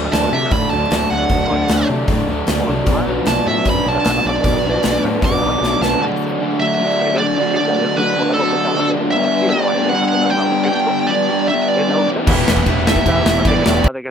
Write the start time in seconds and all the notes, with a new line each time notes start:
Already playing: D3 F#3 A3 D4
0.12 D2 D3 F#3 A3 D4 A5, snare, open hi-hat
0.33 C3 D3 F#3 A3 D4 E5
0.51 A2 D3 F#3 A3 D4 B5, kick, open hi-hat
0.70 D2 D3 F#3 A3 D4 A5
0.90 D2 D3 F#3 A3 D4, snare, open hi-hat
1.10 D2 D3 F#3 A3 D4 F#5
1.29 D2 D3 F#3 A3 D4, kick, open hi-hat
1.50 D2 D3 F#3 A3 D4
1.68 D2 D3 F#3 A3 D4, snare, open hi-hat
1.89 C3 D3 F#3 A3 D4
2.08 A2 D3 F#3 A3 D4, kick, open hi-hat
2.28 D2 D3 F#3 A3 D4
2.47 D2 D3 F#3 A3 D4, snare, open hi-hat
2.68 C2 D3 F#3 A3 D4
2.86 B1 B2 F#3 B3 D4, kick, open hi-hat
3.06 B1 B2 F#3 B3 D4
3.26 B1 B2 F#3 B3 D4 A5, snare, open hi-hat
3.47 A2 B2 F#3 B3 D4 E5
3.65 F#2 B2 F#3 B3 D4, kick, open hi-hat
3.70 B5
3.85 B1 B2 F#3 B3 D4 A5
4.05 B1 B2 F#3 B3 D4, snare, open hi-hat
4.25 B1 B2 F#3 B3 D4 D5
4.44 B1 B2 F#3 B3 D4, kick, open hi-hat
4.64 B1 B2 F#3 B3 D4
4.83 B1 B2 F#3 B3 D4, snare, open hi-hat
5.03 A2 B2 F#3 B3 D4
5.22 F#2 B2 F#3 B3 D4 D6, kick, open hi-hat
5.42 B1 B2 F#3 B3 D4
5.61 B1 B2 F#3 B3 D4, snare
5.81 B1 B2 F#3 B3 D4 A5, snare
6.00 D3 F#3 A3 D4 F#4
6.39 D3 F#3 A3 D4 F#4
6.59 D3 F#3 A3 D4 F#4 E5
6.79 D3 F#3 A3 D4 F#4
7.18 D3 F#3 A3 D4 F#4 D5
7.38 D3 F#3 A3 D4 F#4
7.57 D3 F#3 A3 D4 F#4 D5
7.97 D3 F#3 A3 D4 F#4 B4
8.16 D3 F#3 A3 D4 F#4
8.34 D3 F#3 A3 D4 A4
8.38 F#4
8.75 D3 F#3 A3 D4 F#4
8.94 D3 F#3 A3 D4 F#4
9.11 G3 E5
9.15 B3 D4 G4
9.50 G3 D5
9.54 B3 D4 G4
9.73 G3 B3 D4 G4
9.89 G3 F#5
9.93 B3 D4 G4
10.09 F#5
10.30 G3 B3 D4 G4 G5
10.50 G3 B3 D4 G4
10.64 F#5 G5
10.70 G3 B3 D4 G4
11.07 G3 B3 D4 D5
11.11 G4
11.29 G3 B3 D4 G4
11.48 G3 B3 D4 G4 E5
11.68 D5
11.88 G3 B3 D4 G4
12.08 E3 B3 E4 G4
12.27 E1 E3 B3 E4 G4 B4, kick, crash
12.48 E1, snare
12.57 kick
12.66 E1 E3 B3 E4 G4, kick, ride
12.86 E3 B3 E4 G4 E5, snare
12.96 kick
13.06 E1 E3 B3 E4 G4, kick, ride
13.26 E1, snare
13.45 G1 E3 B3 E4 G4 D5, kick, ride
13.64 E1 E3 B3 E4 G4, snare
13.84 E1 E3 B3, kick, ride